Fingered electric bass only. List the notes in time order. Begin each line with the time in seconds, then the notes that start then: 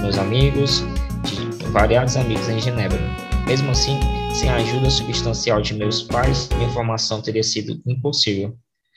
0.12 A#2
0.41 muted fingered electric bass stroke
0.55 A#2
0.68 A#1
1.10 A#1
1.38 A#2
1.66 G1
1.79 G#1
2.21 G#1
2.35 G#2
2.62 muted fingered electric bass stroke
2.76 G#2
2.90 C#2
3.32 B1
4.02 A#1
4.43 A#1
4.57 A#2
4.85 muted fingered electric bass stroke
4.98 A#2
5.12 A#1
5.54 A#1
5.82 A#2
6.10 G1
6.24 G#1
6.51 G#1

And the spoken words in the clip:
meus amigos, de variados amigos em Genebra. Mesmo assim, sem a ajuda substancial de meus pais, minha formação teria sido impossível.